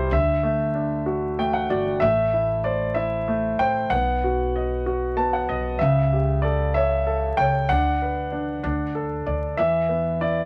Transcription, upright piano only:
0.00 0.14 B2 medium
0.00 0.13 C3 medium
0.00 0.13 G3 medium
0.00 0.14 E4 medium
0.11 1.97 D3 medium
0.43 1.37 A3 medium
0.75 1.97 D4 soft
1.06 1.69 F#4 medium
1.39 2.00 A3 medium
1.39 1.53 G5 medium
1.53 1.68 F#5 medium
1.70 2.01 F#4 medium
1.70 1.99 D5 medium
2.02 3.26 A3 medium
2.33 2.94 E4 soft
2.64 3.58 C5 medium
2.95 3.87 E4 medium
3.28 3.89 A3 medium
3.60 3.90 C5 medium
3.93 5.16 B3 medium
4.24 4.85 F#4 soft
4.56 5.47 D#5 medium
4.86 5.78 F#4 medium
5.17 5.78 B3 medium
5.17 5.31 A5 medium
5.33 5.48 F#5 medium
5.49 5.78 D#5 medium
5.81 7.66 C#3 medium
6.13 7.35 G4 medium
6.44 7.05 A4 medium
6.76 7.38 C#5 medium
7.07 7.68 A4 medium
7.40 7.69 C#5 medium
7.72 8.30 D4 medium
8.02 8.63 B4 soft
8.32 8.62 D4 medium
8.63 9.55 D4 medium
8.95 9.56 A4 medium
9.26 9.57 D5 medium
9.59 10.46 E3 medium
9.89 10.46 B3 soft
10.21 10.46 E4 medium

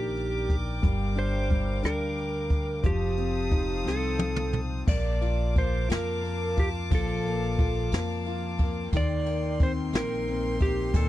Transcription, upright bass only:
0.00 0.80 A#1 medium
0.83 1.79 G1 medium
1.84 2.80 D2 medium
2.84 3.82 F1 medium
3.86 4.84 C2 medium
4.88 5.86 A#1 loud
5.90 6.87 F2 medium
6.91 7.88 A#1 loud
7.92 8.89 F2 medium
8.93 9.89 D#2 medium
9.93 10.90 A#1 medium
10.94 11.08 D#2 medium

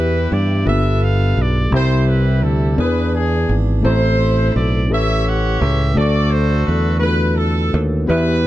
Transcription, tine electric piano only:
0.00 0.61 E3 medium
0.00 0.42 B3 medium
0.00 0.42 E4 medium
0.00 0.43 G4 medium
0.00 0.43 B4 medium
0.00 0.44 E5 medium
0.64 1.67 G2 medium
0.64 0.71 A#3 medium
0.64 1.48 D4 medium
0.64 1.49 F4 medium
0.64 1.49 G4 medium
0.64 1.50 A4 medium
0.71 1.51 B3 medium
1.70 2.74 C3 medium
1.70 2.54 G3 medium
1.70 2.55 C4 medium
1.70 2.55 E4 medium
1.70 2.56 G4 medium
1.70 2.56 E5 medium
2.76 3.80 E3 medium
2.76 3.60 B3 medium
2.76 3.61 D4 medium
2.76 3.61 E4 medium
2.76 3.62 G#4 medium
2.76 2.85 A#4 medium
2.86 3.65 B4 medium
3.81 4.86 A2 medium
3.81 4.66 A3 medium
3.81 4.67 C4 medium
3.81 4.67 E4 medium
3.81 4.67 A4 medium
3.81 4.68 C5 medium
4.88 5.92 A2 medium
4.88 5.72 C#4 medium
4.88 5.73 E4 medium
4.88 5.73 G4 medium
4.88 5.74 A4 medium
4.88 5.74 B4 medium
5.94 6.98 D3 medium
5.94 6.78 A3 medium
5.94 6.79 D4 medium
5.94 6.79 F#4 medium
5.94 6.80 A4 medium
5.94 6.80 D5 loud
7.00 7.84 A3 medium
7.00 7.85 D4 medium
7.00 7.08 F4 medium
7.00 7.86 A4 medium
7.00 7.86 B4 medium
7.08 7.88 F#4 medium
8.06 8.46 E3 medium
8.06 8.46 B3 medium
8.06 8.46 E4 medium
8.06 8.46 G4 medium
8.06 8.46 B4 medium
8.06 8.46 E5 medium

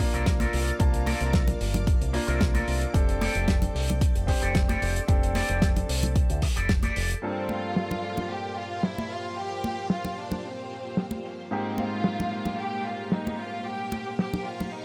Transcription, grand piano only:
0.00 0.76 A#3 medium
0.00 0.77 D4 medium
0.00 0.77 F4 medium
0.79 2.10 A#3 medium
0.79 2.11 D4 medium
0.79 2.11 F4 medium
0.79 2.11 A5 medium
2.13 2.91 A#3 medium
2.13 2.91 D4 medium
2.13 2.92 F4 medium
2.94 4.25 C4 medium
2.94 4.25 D4 medium
2.94 4.25 G4 medium
2.94 4.26 A4 medium
4.27 5.05 C4 medium
4.27 5.05 D4 medium
4.27 5.06 G4 medium
4.27 5.06 C5 medium
5.08 6.39 C4 medium
5.08 6.39 D4 medium
5.08 6.40 G4 medium
5.08 6.40 A4 medium
7.22 11.48 G2 medium
7.22 11.48 A#3 medium
7.22 11.48 C4 medium
7.22 11.48 D4 medium
7.22 11.49 F4 medium
7.22 11.49 A4 medium
11.51 14.85 G#2 medium
11.51 14.85 A#3 medium
11.51 14.85 C4 medium
11.51 14.85 D#4 medium
11.51 14.85 G4 medium

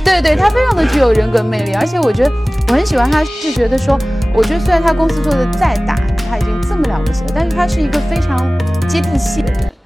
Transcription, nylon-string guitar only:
0.06 0.37 C5 loud
0.39 0.49 A#4 medium
0.50 0.81 G#4 medium
0.83 0.92 G4 medium
0.93 1.13 G#4 medium
1.15 1.56 F4 medium
1.59 1.79 D#4 medium
1.81 2.01 F4 loud
2.03 2.23 G4 medium
2.25 2.45 G#4 medium
2.47 2.67 G4 medium
2.69 2.88 G#4 medium
2.90 3.10 G4 medium
3.13 3.54 G#4 medium
3.56 3.88 C4 loud
3.90 3.99 A#3 medium
4.00 4.32 G#3 medium
4.34 4.43 G3 medium
4.44 4.64 G#3 medium
4.66 5.07 F3 medium
5.10 5.29 D#3 medium
5.31 5.51 F3 loud
5.53 5.73 G3 medium
5.75 5.95 G#3 medium
5.97 6.17 G3 medium
6.41 6.82 F3 medium
6.85 7.05 D#3 medium
7.06 7.38 C4 loud
7.40 7.49 A#3 medium
7.50 7.82 G#3 medium
7.84 7.93 G3 medium
7.94 8.14 G#3 medium
8.16 8.57 F3 loud
8.60 8.80 D#3 medium
8.82 9.02 F3 loud
9.04 9.24 G3 medium
9.26 9.45 G#3 medium
9.47 9.67 G3 medium

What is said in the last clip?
对对，他非常的具有人格魅力，而且我觉得我很喜欢他，是觉得说，我觉得虽然他公司做的再大，他已经这么了不起了，但是他是一个非常接地气的人。